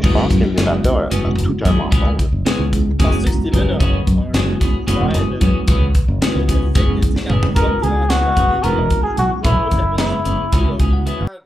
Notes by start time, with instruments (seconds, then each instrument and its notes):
0.03 fingered electric bass F#1, clean electric guitar E3 B3 C#4 G#4, tine electric piano G#3 B3 C#4 E4 F#4, kick, crash
0.30 fingered electric bass F#2, kick, closed hi-hat
0.44 muted fingered electric bass stroke
0.57 fingered electric bass F#1, clean electric guitar E3 B3 C#4 G#4, tine electric piano G#3 B3 C#4 E4 F#4, snare, closed hi-hat
0.84 kick, closed hi-hat
0.98 muted fingered electric bass stroke
1.10 fingered electric bass F#1, clean electric guitar E3 B3 C#4 G#4, tine electric piano G#3 B3 C#4 E4 F#4, closed hi-hat
1.25 fingered electric bass E1
1.38 fingered electric bass F#1, closed hi-hat
1.64 fingered electric bass F#2, clean electric guitar E3 B3 C#4 G#4, kick, snare, closed hi-hat
1.91 fingered electric bass C#2, clean electric guitar E3 B3 C#4 G#4, kick, closed hi-hat
2.05 fingered electric bass C#2
2.19 kick, closed hi-hat
2.32 fingered electric bass F#1
2.45 clean electric guitar E3 B3 C#4 G#4, tine electric piano G#3 B3 C#4 E4 G#4, snare, closed hi-hat
2.59 fingered electric bass C#2
2.73 kick, closed hi-hat
2.99 fingered electric bass F#1, clean electric guitar E3 B3 C#4 G#4, tine electric piano G#3 B3 C#4 E4 F#4, kick, snare, closed hi-hat
3.27 tine electric piano A#5, kick, closed hi-hat
3.40 muted fingered electric bass stroke
3.52 fingered electric bass F#1, clean electric guitar E3 B3 C#4 G#4, kick, closed hi-hat
3.79 fingered electric bass F#1, clean electric guitar E3 B3 C#4 G#4, kick, closed hi-hat
4.07 fingered electric bass F#2, kick, closed hi-hat
4.21 muted fingered electric bass stroke
4.34 fingered electric bass F#1, clean electric guitar E3 B3 C#4 G#4, tine electric piano G#3 B3 C#4 E4 F#4, snare, closed hi-hat
4.60 clean electric guitar B3 C#4 G#4, kick, snare, closed hi-hat
4.74 muted fingered electric bass stroke
4.87 fingered electric bass F#1, clean electric guitar E3 B3 C#4 G#4, tine electric piano G#3 B3 C#4 E4 F#4, closed hi-hat
5.01 fingered electric bass E1
5.14 fingered electric bass F#1, clean electric guitar B3 C#4 G#4, snare, closed hi-hat
5.40 fingered electric bass F#2, clean electric guitar E3 B3 C#4 G#4, kick, closed hi-hat
5.67 fingered electric bass C#2, clean electric guitar E3 B3 C#4 G#4, kick, closed hi-hat
5.81 fingered electric bass C#2
5.95 kick, closed hi-hat
6.08 fingered electric bass F#1
6.21 clean electric guitar E3 B3 C#4 G#4, tine electric piano G#3 B3 C#4 E4 F#4, snare, closed hi-hat
6.35 fingered electric bass C#2
6.48 clean electric guitar B3 C#4 G#4, kick, closed hi-hat
6.75 fingered electric bass F#1, clean electric guitar E3 B3 C#4 G#4, tine electric piano G#3 B3 C#4 E4 G#4, kick, closed hi-hat
7.02 kick, closed hi-hat
7.16 muted fingered electric bass stroke, snare
7.29 fingered electric bass F#1, clean electric guitar E3 B3 C#4 G#4, mid tom
7.43 floor tom
7.55 fingered electric bass F#1, clean electric guitar E3 B3 C#4 G#4, tine electric piano G#3 B3 C#4 E4 F#4, muted trumpet A#4, kick, closed hi-hat
7.70 muted fingered electric bass stroke
7.82 fingered electric bass C#2, muted trumpet G#4, closed hi-hat
8.09 clean electric guitar E3 B3 C#4 G#4, tine electric piano G#3 B3 C#4 E4 F#4, muted trumpet F#4, snare, closed hi-hat
8.35 fingered electric bass F#1, clean electric guitar B3 C#4 G#4, kick, closed hi-hat
8.63 fingered electric bass E1, clean electric guitar E3 B3 C#4 G#4, tine electric piano G#3 B3 C#4 E4 F#4, muted trumpet A#4, closed hi-hat
8.78 fingered electric bass E1
8.90 kick, closed hi-hat
9.03 muted trumpet G#4, muted fingered electric bass stroke
9.17 fingered electric bass B1, muted trumpet F#4, closed hi-hat
9.31 muted fingered electric bass stroke
9.43 fingered electric bass B1, clean electric guitar E3 B3 C#4 G#4, muted trumpet E4, kick, closed hi-hat
9.71 fingered electric bass F#1, kick, closed hi-hat
9.97 clean electric guitar E3 B3 C#4 G#4, tine electric piano G#3 B3 C#4 E4 G#4, muted trumpet E4, snare, closed hi-hat
10.24 fingered electric bass F#1, clean electric guitar B3 C#4 G#4, closed hi-hat
10.52 fingered electric bass C#2, clean electric guitar E3 B3 C#4 G#4, tine electric piano G#3 B3 C#4 E4 F#4, kick, closed hi-hat
10.66 muted fingered electric bass stroke
10.79 fingered electric bass C#2, clean electric guitar B3 C#4 G#4, tine electric piano G#5, kick, closed hi-hat
10.93 tine electric piano F#5
11.06 clean electric guitar E3 B3 C#4 G#4, tine electric piano E5, closed hi-hat
11.21 fingered electric bass F#1